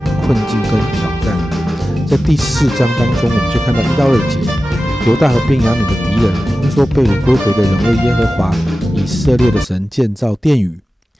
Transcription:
Already playing: tenor saxophone D3, horn section G4
0.05 fingered electric bass G1, clean electric guitar F3, tonewheel organ A#3 C4 F4 C5, kick, closed hi-hat, high conga, claves, shekere
0.21 clean electric guitar D3, shekere
0.35 snare, closed hi-hat, low conga, shekere
0.49 clean electric guitar D3, snare, high conga, shekere
0.63 fingered electric bass G1, tonewheel organ A#3 C4 F4 A4, closed hi-hat, high conga, low conga, claves, shekere
0.78 clean electric guitar E3, kick, snare, high conga, shekere
0.93 fingered electric bass E2, clean electric guitar E3, kick, closed hi-hat, low conga, claves, shekere
1.09 shekere
1.21 clean electric guitar F3, tonewheel organ A#3 C4 F4 A4, kick, snare, closed hi-hat, high conga, shekere
1.37 fingered electric bass E2, snare, closed hi-hat, shekere
1.51 clean electric guitar G3, snare, closed hi-hat, high conga, claves, shekere
1.67 clean electric guitar G3, snare, shekere
1.79 fingered electric bass G1, tonewheel organ A#3 C4 F4 A4, closed hi-hat, high conga, shekere
1.96 clean electric guitar F3, closed hi-hat, claves, shekere
2.10 fingered electric bass D2, snare, closed hi-hat, high conga, low conga, shekere
2.25 clean electric guitar D3, kick, shekere
2.38 fingered electric bass G1, clean electric guitar C3, tenor saxophone D3, tonewheel organ A#3 C4 F4 A4, horn section G4, kick, closed hi-hat, high conga, claves, shekere
2.53 tenor saxophone F3, horn section A#4, closed hi-hat, shekere
2.67 clean electric guitar D3, tenor saxophone G3, horn section C5, snare, closed hi-hat, shekere
2.83 high conga, shekere
2.96 fingered electric bass G1, clean electric guitar F3, tonewheel organ A#3 C4 F4 A4, closed hi-hat, high conga, low conga, claves, shekere
3.12 tenor saxophone A#3, horn section D5, kick, snare, closed hi-hat, high conga, shekere
3.26 fingered electric bass E2, clean electric guitar F3, tenor saxophone A#3, horn section D5, kick, closed hi-hat, low conga, claves, shekere
3.42 clean electric guitar D3, shekere
3.55 tonewheel organ A#3 C4 F4 A4, kick, closed hi-hat, high conga, shekere
3.70 fingered electric bass E2, clean electric guitar E3, tenor saxophone C4, horn section F5, shekere
3.84 horn section C5, snare, closed hi-hat, high conga, claves, shekere
3.88 tenor saxophone G3
4.00 clean electric guitar D3, tenor saxophone A#3, snare, shekere
4.06 horn section D5
4.13 fingered electric bass G1, clean electric guitar F3, tonewheel organ A#3 C4 F4 A4, closed hi-hat, high conga, shekere
4.18 tenor saxophone G3, horn section C5
4.28 high conga, claves, shekere
4.42 fingered electric bass D2, clean electric guitar F3, closed hi-hat, high conga, low conga, shekere
4.47 tenor saxophone A#3, horn section D5
4.58 kick, shekere
4.62 tenor saxophone F3, horn section A#4
4.70 fingered electric bass G1, clean electric guitar F3, tonewheel organ A#3 C4 F4 A4, kick, closed hi-hat, high conga, claves, shekere
4.76 tenor saxophone G3, horn section C5
4.87 clean electric guitar D3, snare, shekere
5.00 snare, closed hi-hat, low conga, shekere
5.15 clean electric guitar D3, high conga, shekere
5.29 fingered electric bass G1, tonewheel organ A#3 C4 F4 A4, closed hi-hat, high conga, low conga, claves, shekere
5.33 tenor saxophone G3, horn section C5
5.45 clean electric guitar E3, high conga, shekere
5.59 fingered electric bass E2, clean electric guitar E3, tenor saxophone A#3, kick, open hi-hat, low conga, claves, shekere
5.64 horn section D5
5.77 shekere
5.87 clean electric guitar F3, tonewheel organ A#3 C4 F4 A4, kick, closed hi-hat, high conga, shekere
6.04 fingered electric bass E2, closed hi-hat, shekere
6.17 clean electric guitar G3, kick, snare, closed hi-hat, high conga, claves, shekere
6.33 clean electric guitar G3, snare, shekere
6.46 fingered electric bass G1, tonewheel organ A#3 C4 F4 A4, closed hi-hat, high conga, shekere
6.62 clean electric guitar F3, snare, closed hi-hat, claves, shekere
6.76 fingered electric bass D2, closed hi-hat, low conga, shekere
6.91 clean electric guitar D3, kick, shekere
7.04 fingered electric bass G1, clean electric guitar C3, tenor saxophone F3, tonewheel organ A#3 C4 F4 A#4, kick, closed hi-hat, claves, shekere
7.08 horn section A#4
7.20 tenor saxophone G3, closed hi-hat, shekere
7.25 horn section C5
7.34 clean electric guitar D3, tenor saxophone A#3, snare, closed hi-hat, shekere
7.39 horn section D5
7.50 high conga, shekere
7.63 fingered electric bass G1, clean electric guitar F3, tonewheel organ A#3 C4 F4 C5, closed hi-hat, high conga, low conga, claves, shekere
7.78 kick, snare, closed hi-hat, high conga, shekere
7.82 tenor saxophone C4, horn section F5
7.93 fingered electric bass E2, clean electric guitar F3, tenor saxophone C4, kick, closed hi-hat, low conga, claves, shekere
7.97 horn section F5
8.09 clean electric guitar D3, shekere
8.22 tonewheel organ A#3 C4 F4 A4, kick, closed hi-hat, high conga, shekere
8.38 fingered electric bass E2, clean electric guitar E3, shekere
8.52 snare, closed hi-hat, high conga, claves, shekere
8.67 clean electric guitar D3, snare, shekere
8.81 fingered electric bass G1, clean electric guitar F3, tonewheel organ A#3 C4 F4 A4, closed hi-hat, high conga, shekere
8.96 snare, claves, shekere
9.10 fingered electric bass D2, clean electric guitar F3, closed hi-hat, high conga, low conga, shekere
9.25 kick, shekere
9.39 fingered electric bass G1, clean electric guitar F3, tenor saxophone G3, tonewheel organ A#3 C4 F4 A4, horn section C5, kick, closed hi-hat, high conga, claves, shekere
9.55 clean electric guitar D3, tenor saxophone A#3, horn section D5, shekere

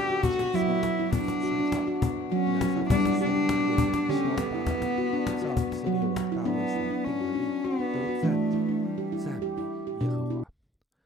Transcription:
Already playing: handpan B3, cello G4
0.10 handpan F#4
0.23 handpan B3, cello F#4, cajon bass
0.39 cajon slap
0.54 handpan F#3 F#4, cello E4, cajon slap
0.69 handpan B3
0.83 cajon slap
0.99 handpan E4
1.13 handpan B3, cello D4, cajon bass
1.28 cajon slap
1.43 handpan F#4
1.59 handpan D4
1.72 cajon slap
1.87 handpan F#4
2.02 handpan B3, cajon bass
2.32 handpan F#3 F#4, cello C#4, cajon slap
2.47 handpan B3
2.61 cajon slap
2.77 handpan E4
2.90 handpan G3 B3, cello D4, cajon bass
3.05 cajon slap
3.21 cello D4, handpan G4
3.36 handpan D4
3.49 cajon slap
3.66 handpan G4
3.78 handpan B3, cajon bass
3.94 cajon slap
4.08 handpan D3 G4, cello C#4, cajon slap
4.25 handpan B3
4.38 cello B3, cajon slap
4.54 handpan E4
4.67 handpan B3, cajon bass, cajon slap
4.82 cajon slap
4.97 handpan F#4, cajon slap
5.13 handpan D4
5.27 cajon slap
5.42 handpan F#4
5.57 handpan B3, cajon bass
5.72 cajon slap
5.86 handpan F#3 F#4
6.02 handpan B3, cajon slap
6.16 cajon slap
6.31 handpan E4, cajon slap
6.45 handpan B3 D4, cello B3
6.76 handpan E4
6.91 handpan D4
7.04 cello C#4
7.21 handpan F#4
7.35 handpan D4
7.65 cello B3, handpan F#4
7.79 handpan D4
8.09 handpan F#4
8.23 handpan E3 D4, cello A3
8.53 handpan E4
8.69 handpan D4
8.84 cello G3
8.98 handpan G4
9.12 handpan E4
9.42 handpan G4
9.58 handpan E4
9.87 handpan G4
10.01 handpan B2 D4
10.30 handpan E4

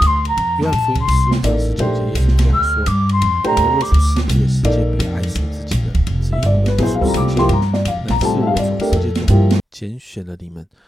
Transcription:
0.01 upright bass D2, hi-hat pedal, ride
0.06 flute C6
0.25 flute A#5, ride
0.37 upright bass F2, ride
0.61 flute A5, snare
0.72 upright bass A#1, hi-hat pedal, ride
0.95 flute C6, kick, ride
1.08 upright bass C2, ride
1.31 snare
1.43 upright bass A1, upright piano A#3 D#4 A4 D5, hi-hat pedal, ride
1.78 upright bass A#1, upright piano A3 D4 G4 C5, ride
2.14 upright bass C2, hi-hat pedal, ride
2.28 snare
2.39 snare, ride
2.50 upright bass D2, flute F6
2.86 upright bass G2, flute D6, hi-hat pedal, ride
3.09 flute C6, ride
3.22 upright bass F2, ride
3.44 upright piano A3 D4 G4 C5, flute A#5, muted upright bass stroke, ride
3.57 upright bass D#2, hi-hat pedal, ride
3.81 flute D6, ride
3.92 upright bass D2, ride
4.16 snare, ride
4.28 upright bass C2, hi-hat pedal, ride
4.63 upright bass A#1, upright piano A#3 D#4 A4 D5, ride
4.99 upright bass F2, hi-hat pedal, ride
5.23 ride
5.35 upright bass D2, ride
5.71 upright bass A#1, hi-hat pedal, ride
5.83 upright bass F1
5.95 upright bass D1, kick, ride
6.07 upright bass F1, ride
6.32 upright piano E5
6.43 upright bass G1, upright piano D5, hi-hat pedal, ride
6.66 upright piano B4, snare, ride
6.78 upright bass A#1, upright piano F#3 B3 E4 G#4, snare, ride
6.83 upright piano C5
6.95 upright piano F5
7.01 upright piano G3 C4 F4 A4, muted upright bass stroke, kick
7.08 upright piano A#5
7.14 upright bass C2, upright piano D6, hi-hat pedal, ride
7.27 snare
7.37 upright piano F3 A#3 E4 G4 C6, snare, ride
7.49 upright bass G2, ride
7.53 upright piano A#5
7.61 snare
7.73 upright piano D5, snare
7.85 upright bass F2, upright piano F5, hi-hat pedal, ride
7.97 upright bass C2
8.08 upright bass A#1, upright piano A#5, snare, ride
8.20 upright bass A2, upright piano G3 C4 F4 A4, ride
8.25 upright piano A5
8.43 upright piano E5
8.47 upright piano F5
8.55 upright bass G2, upright piano D5, hi-hat pedal, ride
8.79 upright piano A3 D4 G4 A#4, muted upright bass stroke, ride
8.92 upright bass F2, ride
8.96 upright piano A4
9.15 snare, ride
9.28 upright bass G2, upright piano F3 A#3 E4 G4, hi-hat pedal, ride
9.51 snare, ride

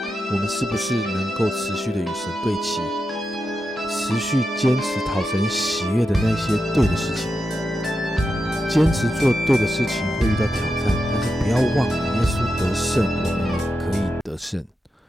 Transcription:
Already playing: clean electric guitar E3 G3 C4 E4, string section G3 C4 E4
0.03 clean electric guitar A2, lead electric guitar E5
0.38 clean electric guitar G3
0.72 clean electric guitar C4, lead electric guitar D5
1.06 clean electric guitar E3, lead electric guitar E5
1.41 clean electric guitar G3
1.74 clean electric guitar E4
2.07 clean electric guitar E2, string section G#3 D4, lead electric guitar B4
2.42 clean electric guitar G#3
2.75 clean electric guitar D4
3.09 clean electric guitar E3, lead electric guitar G#5
3.44 clean electric guitar G#3
3.77 clean electric guitar E4, lead electric guitar E5
4.11 clean electric guitar E2, lead electric guitar D5
4.46 clean electric guitar G#3
4.79 clean electric guitar D4, lead electric guitar C5
5.13 clean electric guitar E3, lead electric guitar D5
5.48 clean electric guitar G#3
5.81 clean electric guitar E4
6.15 fingered electric bass A1, clean electric guitar A2, string section G3 C4 A4, lead electric guitar E5, glockenspiel G6, kick, closed hi-hat
6.49 clean electric guitar G3, closed hi-hat
6.82 clean electric guitar C4, glockenspiel A6, kick, closed hi-hat
7.17 clean electric guitar E3, lead electric guitar B5, closed hi-hat
7.50 clean electric guitar G3, glockenspiel G6, closed hi-hat
7.84 clean electric guitar E4, lead electric guitar A5, closed hi-hat
8.18 fingered electric bass A1, clean electric guitar A2, string section G4, lead electric guitar G5, glockenspiel E6, kick, closed hi-hat
8.52 clean electric guitar G3, glockenspiel G6, closed hi-hat
8.86 clean electric guitar C4, kick, closed hi-hat
9.20 clean electric guitar E3, lead electric guitar D6, closed hi-hat
9.54 clean electric guitar G3, glockenspiel G6, closed hi-hat
9.87 clean electric guitar E4, lead electric guitar C6, closed hi-hat
10.21 fingered electric bass E1, clean electric guitar E2, string section G#3 D4 E4 B4, lead electric guitar D5, glockenspiel G#6, kick, closed hi-hat
10.55 clean electric guitar G#3, closed hi-hat
10.89 clean electric guitar D4, glockenspiel A6, kick, closed hi-hat
11.23 clean electric guitar E3, lead electric guitar B5, closed hi-hat
11.56 clean electric guitar G#3, lead electric guitar G#5, glockenspiel G#6, closed hi-hat
11.90 clean electric guitar E4, lead electric guitar E5, closed hi-hat
12.23 fingered electric bass E1, clean electric guitar E2, lead electric guitar E5, glockenspiel E6, kick, closed hi-hat
12.58 clean electric guitar G#3, glockenspiel G#6, closed hi-hat
12.92 clean electric guitar D4, closed hi-hat
13.25 clean electric guitar E3, closed hi-hat
13.59 clean electric guitar G#3, glockenspiel G#6, closed hi-hat
13.93 clean electric guitar E4, closed hi-hat

